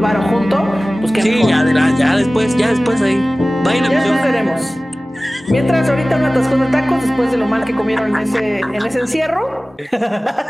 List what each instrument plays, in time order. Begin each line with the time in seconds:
Already playing: upright piano D2 A2 F3 C4 D4 A4
0.01 cello G3
0.96 cello A3
1.42 upright piano F2 C3 F3 A3 D4 A4, cello C4
2.18 cello B3
2.90 cello C4
3.38 upright piano F3 C4 D4 A4, cello C4
5.47 upright piano C2 G3 C4 E4, cello C4
5.53 upright piano B4